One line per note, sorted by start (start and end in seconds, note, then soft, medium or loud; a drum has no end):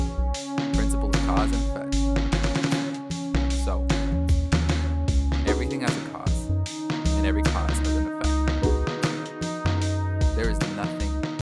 0.00 5.09 C#4 medium
0.18 0.32 B1 loud
0.34 open hi-hat medium
0.58 snare soft
0.73 1.71 G#1 medium
0.73 open hi-hat medium
0.73 low conga medium
1.12 snare loud
1.12 open hi-hat medium
1.12 shaker medium
1.37 snare medium
1.53 open hi-hat medium
1.92 2.28 G#1 medium
1.92 open hi-hat medium
2.16 snare medium
2.32 2.52 G#1 medium
2.32 snare loud
2.32 open hi-hat medium
2.43 snare medium
2.43 open hi-hat medium
2.55 snare medium
2.55 open hi-hat medium
2.63 snare medium
2.63 open hi-hat medium
2.71 snare loud
2.71 open hi-hat medium
2.71 shaker medium
2.94 closed hi-hat soft
3.10 open hi-hat medium
3.10 low conga medium
3.34 3.91 B1 loud
3.34 snare medium
3.50 open hi-hat medium
3.90 4.14 G#1 medium
3.90 snare loud
3.90 open hi-hat medium
4.12 4.46 D#2 loud
4.12 low conga medium
4.28 kick medium
4.28 open hi-hat medium
4.28 shaker medium
4.52 5.05 D#2 loud
4.52 snare loud
4.52 open hi-hat medium
4.52 low conga medium
4.69 snare loud
4.69 open hi-hat medium
5.08 5.44 C#2 loud
5.08 11.41 D#4 medium
5.08 kick loud
5.08 open hi-hat medium
5.32 snare soft
5.46 5.67 C#2 medium
5.46 5.72 B3 medium
5.46 5.73 D#4 medium
5.46 5.73 F#4 medium
5.46 5.73 G#4 medium
5.46 open hi-hat medium
5.71 closed hi-hat soft
5.87 snare loud
5.87 open hi-hat medium
5.87 shaker medium
6.26 kick medium
6.26 open hi-hat medium
6.26 low conga medium
6.49 6.64 F#2 medium
6.66 open hi-hat medium
6.90 snare soft
7.05 8.03 C#2 medium
7.05 open hi-hat medium
7.05 low conga medium
7.43 snare loud
7.43 open hi-hat medium
7.43 shaker medium
7.69 snare soft
7.85 open hi-hat medium
8.24 8.59 C#2 loud
8.24 open hi-hat medium
8.48 snare medium
8.62 8.83 C#2 medium
8.62 11.37 B3 medium
8.62 11.37 D#4 medium
8.62 11.38 F#4 medium
8.62 kick loud
8.62 open hi-hat medium
8.66 11.39 G#4 medium
8.87 snare soft
9.02 snare loud
9.02 open hi-hat medium
9.02 shaker medium
9.26 closed hi-hat soft
9.41 open hi-hat medium
9.41 low conga medium
9.65 10.23 F#2 loud
9.65 snare medium
9.82 open hi-hat medium
10.21 10.41 C#2 loud
10.21 kick loud
10.21 open hi-hat medium
10.44 10.59 G#1 loud
10.44 closed hi-hat soft
10.44 low conga medium
10.60 snare loud
10.60 open hi-hat medium
10.60 shaker medium
10.83 snare soft
10.83 low conga medium
11.00 11.20 C#2 medium
11.00 open hi-hat medium
11.23 snare medium